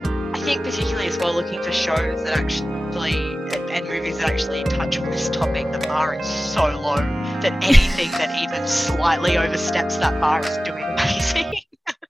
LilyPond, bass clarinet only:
\new Staff \with { instrumentName = "Bass clarinet" } { \clef bass \time 6/8 \key f \minor \tempo 4. = 52 f,2 ees,8 ees,8 | des,4 r8 c,8 c,4 | ees,2 des,8 g,8 | aes,4 r8 g,8 g,4 |
f,2 ees,8 ees,8 | }